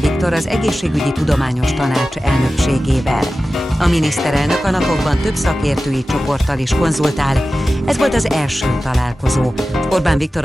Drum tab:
CC |----------------|----------------|x---------------|----------------|
HH |x-xxx-xxx-x-x-o-|x-xxx-o---------|--x-x-o-x-x-x-x-|x-x-x-x-x-x-x-x-|
SD |----o--o---oo---|----o---ooooo-oo|----o--o----o---|----o--o----o---|
BD |o-------o-o---o-|o-o-----o-------|o-o-----o-o---o-|o-------o-o----o|